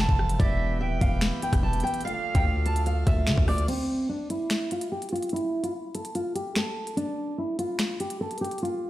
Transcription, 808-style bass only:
0.09 F1
0.40 E1
0.81 D1
0.91 E1
1.01 E1
1.53 E1
1.63 E1
2.35 D2
3.07 D2
3.27 D3
3.38 D2

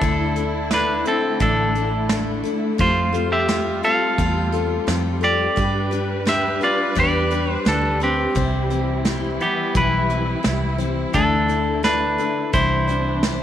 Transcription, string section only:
Already playing: E4
0.02 D3 A3
2.80 G3 F4
5.58 D4 B4
8.37 E3 E4
11.15 D3 A3
12.54 E3 C4 D4

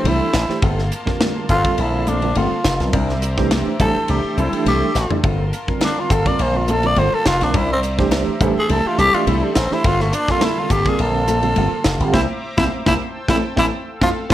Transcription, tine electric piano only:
Already playing: E3 A3 D4 G4 A4
0.48 E3 A3 D4 G4 C5
1.05 D3 G3 C4 F4 A#4
1.64 D3 G3 C4 F4 A4
2.22 D3 G3 C4 F4 A#4
2.80 D3 G3 C4 F4 A#4
3.37 E3 A3 D4 G4 C5
3.79 E3 A3 D4 G4 C5
4.52 E3 A3 D4 G4 A4
5.10 E3 A3 D4 G4 D5
5.67 D3 G3 C4 F4 A#4
6.26 D3 G3 C4 F4 A#4
6.83 D3 G3 C4 F4 A#4
7.40 D3 G3 C4 F4 A#4
7.98 E3 A3 D4 G4 C5
8.39 E3 A3 D4 G4 C5
9.13 E3 A3 D4 G4 D5
9.71 E3 A3 D4 G4 C5
10.28 D3 G3 C4 F4 A4
10.85 D3 G3 C4 F4 A#4
11.42 D3 G3 C4 F4 A4
12.00 D3 G3 C4 F4 G4
12.14 A#3 C4 E4
12.58 A#3 C4 E4
12.86 A#3 C4 E4
13.29 A3 C4 E4
13.56 A3 C4 E4
14.01 C4 E4 F4
14.30 C4 E4 F4

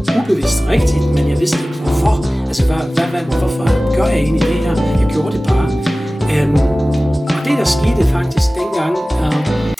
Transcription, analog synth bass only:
0.42 A1
0.78 D2
1.87 C2
2.23 C2
3.31 B1
3.67 A1
5.34 B1
5.49 B1
6.21 A1
6.56 D2
7.66 C2
8.01 C2
9.11 B1
9.46 A1

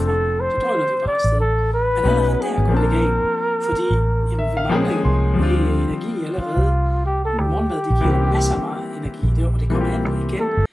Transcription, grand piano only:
Already playing: F3 A3 C4 D4 A4
2.03 F#3 B3 C#4 D#4
2.08 B4
2.68 F3 A#3
2.72 C4 D4
2.77 A5
4.39 E5
4.57 F5
4.69 F3 G#3 A#3 C#4 G5
4.74 G#4
4.90 G#5
5.05 C6
5.34 F3 G3
5.38 C4 D4
5.43 F4
8.01 E3 G3
8.05 A#3 C4
8.10 G4
9.70 E3 G3 A#3 C4
9.74 F4
9.81 G4

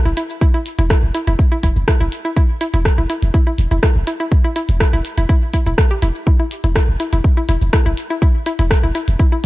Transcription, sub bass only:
0.05 E1
0.79 E1
1.03 E1
1.27 E1
1.63 E1
1.76 E1
2.01 E1
2.74 E1
2.98 E1
3.22 E1
3.58 E1
3.71 E1
3.96 E1
4.69 E1
4.93 E1
5.18 E1
5.66 D1
6.02 E1
6.64 E1
6.88 E1
7.13 E1
7.49 E1
7.61 E1
7.86 E1
8.59 E1
8.83 E1
9.08 E1

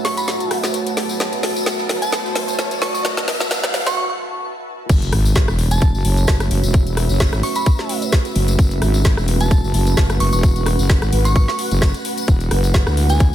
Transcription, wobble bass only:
4.89 F#1
5.13 G#1
5.48 E1
5.94 F#1
6.05 F#1
6.28 F#1
6.51 F#1
6.64 E1
7.10 F#1
7.33 G#1
8.36 F#1
8.59 F#1
8.82 G#1
9.18 E1
9.64 F#1
9.74 F#1
9.97 F#1
10.20 F#1
10.33 E1
10.79 F#1
11.02 G#1
11.13 G#1
11.71 F#1
12.28 E1
12.51 F#1
12.87 D2

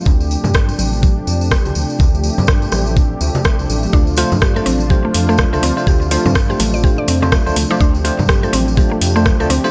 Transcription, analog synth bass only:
0.06 D2
0.45 G2
0.79 A1
1.27 F2
1.66 D2
1.76 D2
2.00 D2
2.38 G2
2.72 A1
3.21 D2
3.59 C2
3.69 A1
3.93 D2
4.32 G2
4.66 A1
5.15 F2
5.53 D2
5.63 D2
5.87 D2
6.26 G2
6.60 A1
7.08 F2
7.47 D2
7.56 D2
7.81 D2
8.19 G2
8.53 A1
9.01 F2
9.40 D2
9.50 D2

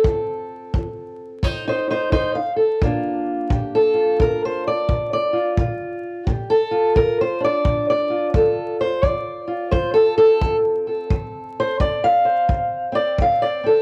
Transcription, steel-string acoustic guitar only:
Already playing: C4 F4 A4
0.05 F3
0.75 F3
1.43 F3 D#4 C5
1.68 D#4 C5
1.90 D#4 C5
2.11 F3 D#4 C5
2.35 F5
2.56 A4
2.82 A#2 A#3 D4 F4
3.51 A#2 G4
3.75 A4
3.94 F4
4.19 A#2 A#4
4.45 C5
4.67 D5
4.89 A#2
5.13 D5
5.33 F4
5.59 A#2 F4
6.26 A#2 G4
6.50 A4
6.71 F4
6.95 A#2 A#4
7.21 C5
7.40 D4
7.44 D5
7.65 A#2
7.90 D5
8.10 F4
8.34 F3 A4
8.81 C5
9.04 F3 D5
9.48 F4
9.71 F3 C5
9.94 A4
10.17 C4 A4
10.42 F3
10.87 A4
11.11 F3
11.60 C5
11.80 F3 D5
12.04 F5
12.25 C5
12.48 F3
12.92 C4 D5
13.18 F3 F5
13.42 D5
13.64 C4 A4

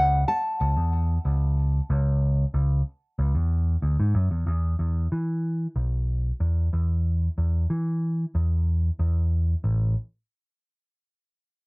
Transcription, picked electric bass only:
Already playing: C#2
0.61 C#2
0.77 E2
1.25 C#2
1.90 C#2
2.54 C#2
3.19 C#2
3.35 E2
3.82 D2
4.00 G#2
4.15 F#2
4.31 E2
4.47 E2
4.79 E2
5.12 E3
5.76 B1
6.40 E2
6.73 E2
7.38 E2
7.70 E3
8.35 E2
8.99 E2
9.64 A1

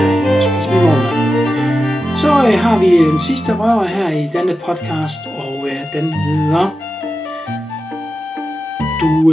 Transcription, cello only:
Already playing: G2
0.23 G2
0.67 A2
1.12 A#2
1.57 C3
2.04 F2
2.52 F2
2.99 F2
3.46 F2
4.81 A2
6.14 G2
7.47 A#2
8.80 D2

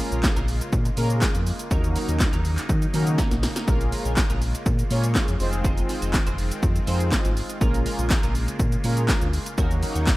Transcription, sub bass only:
0.12 A#1
0.36 A#1
0.73 A#2
0.97 A#2
1.35 F2
1.71 D#2
2.09 D#2
2.33 D#2
2.69 D#3
2.94 D#3
3.31 A#1
3.68 A#1
4.05 A#1
4.30 A#1
4.66 A#2
4.91 A#2
5.28 F2
5.40 F1
6.02 F1
6.27 F1
6.63 F2
6.87 F2
7.25 G#1
7.61 A#1
7.99 A#1
8.23 A#1
8.59 A#2
8.84 A#2
9.22 D2
9.58 D#2
9.95 D#2

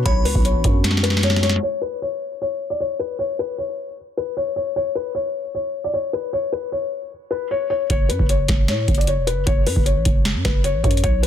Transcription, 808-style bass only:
0.06 B1
0.25 C#2
0.35 B1
0.55 A1
0.65 F#2
7.90 F#1
8.10 F#2
8.19 F#1
8.49 F#1
8.68 A2
8.88 F#1
9.18 E1
9.32 F#1
9.47 F#1
9.66 F#2
9.76 F#1
9.96 A1
10.06 F#1
10.35 F#2
10.45 F#1
10.74 A1
10.84 F#2
11.04 B1

